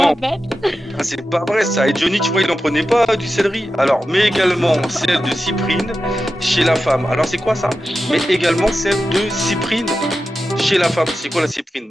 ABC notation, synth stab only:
X:1
M:4/4
L:1/16
Q:"Swing 16ths" 1/4=125
K:Em
V:1 name="Synth stab"
z12 z [G,EB]3- | [G,EB]2 [G,EB]2 z12 | z12 z [G,EB]3- | [G,EB]2 [G,EB]2 z12 |
z12 z [G,EB]3- | [G,EB]2 [G,EB]2 z12 |]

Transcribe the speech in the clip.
m'embête. Ah, c'est pas vrai ça. Et Johnny, tu vois, il en prenait pas du céleri. Alors, mais également celle de cyprine chez la femme. Alors c'est quoi ça? Mais également celle de cyprine chez la femme. C'est quoi la cyprine?